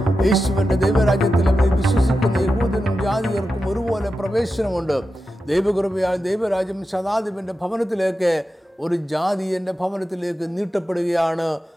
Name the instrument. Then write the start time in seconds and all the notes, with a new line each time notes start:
synth arpeggio sound
0.06 G2
0.19 C2
0.32 G3
0.45 C2
0.57 G2
0.70 C2
0.83 G2
0.95 C2
1.08 C3
1.21 A#2
1.33 F2
1.46 C2
1.59 C2
1.71 C2
1.84 G2
1.97 C2
2.10 C3
2.22 A#2
2.35 F2
2.48 C2
2.60 C2
2.73 C2
2.86 G2
2.99 C2
3.12 C3
3.24 A#2
3.37 F2
3.50 C2
3.62 C2
3.75 C2
3.88 G2
4.00 C2
4.13 C3
4.26 A#2
4.38 F2
4.51 C2
4.64 C2
4.77 C2
4.89 G2
5.02 C2
5.15 C3
5.27 A#2
5.40 F2
5.53 C2
5.65 C2
5.78 C2
5.91 G2
6.04 C2
6.16 C3
6.29 A#2
6.42 F2
6.55 C2
6.67 C2
6.80 C2
6.93 G2
7.05 C2
7.18 C3
7.31 A#2
7.43 F2
7.56 C2
7.69 C2
7.82 C2
7.94 G2
8.07 C3
8.20 G3
8.33 D#2
8.45 C2
8.58 C2
8.71 A#2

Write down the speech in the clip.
യേശുവിന്റെ ദൈവരാജ്യത്തിൽ അവനെ വിശ്വസിക്കുന്ന യഹൂദനും ജാതിയർക്കും ഒരുപോലെ പ്രവേശനമുണ്ട്. ദൈവകൃപയാൽ ദൈവരാജ്യം ശതാധിപന്റെ ഭവനത്തിലേക്ക് ഒരു ജാതിയന്റെ ഭവനത്തിലേക്ക് നീട്ടപ്പെടുകയാണ്.